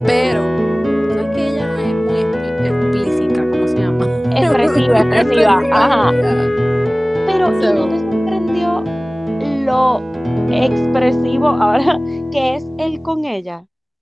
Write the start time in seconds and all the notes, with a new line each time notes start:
0.04 E2 A4
0.24 F#4
0.31 E3
0.57 A3
0.84 C#4 G#4
1.10 A3
1.22 C#5
1.35 C#4
1.59 E3 B4
1.78 A4
1.84 A3
2.09 E3
2.33 E2 B4
2.58 B2
2.71 G#4
2.82 B3
3.06 D#4 F#4
3.30 B3
3.53 D#4
3.76 B2
3.99 B3
4.24 B2
4.48 E2 G#4
4.67 F#4
4.74 B2
4.98 B3
5.23 D4 G#4
5.49 B3
5.63 C#5
5.76 D4
6.02 B2 B4
6.22 G#4
6.30 B3
6.57 B2
6.86 E2 A4
7.15 E3
7.30 F#4
7.45 A3
7.77 C4 E4
8.11 A3
8.48 C4
8.86 E3
9.27 A3
9.72 E3
10.13 E2 E4
10.25 B2
10.37 G#3
10.48 B3
10.59 E4
10.71 G#4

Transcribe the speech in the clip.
Pero, ¿sabes que ella no es muy expl- explícita? ¿Cómo se llama? Expresiva, expresiva, ajá. yeah. Pero, ¿y no te sorprendió lo expresivo ahora que es él con ella?